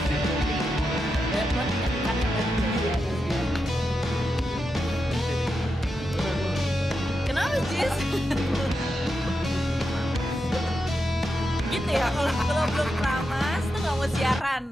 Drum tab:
CC |--------|--------|--------|--------|
RD |x-x-x-x-|x-x-x---|--------|--------|
HH |--------|--------|o-o-o-o-|o-o-o-o-|
SD |-o-o-o-o|-o-o-ooo|--o---o-|--o---o-|
BD |o-o-o-o-|o-o-o-o-|o-------|o-------|

CC |--------|--------|x-------|--------|
RD |--------|--------|--------|--------|
HH |o-o-o-o-|o-o-o---|--o-o-o-|o-o-o-o-|
SD |--o---o-|--o---oo|--o---o-|--o---o-|
BD |o-------|o-------|o-------|o-------|

CC |--------|--------|
RD |--------|--------|
HH |o-o-o-o-|o-o-o---|
SD |--o---o-|--o---oo|
BD |o-------|o-------|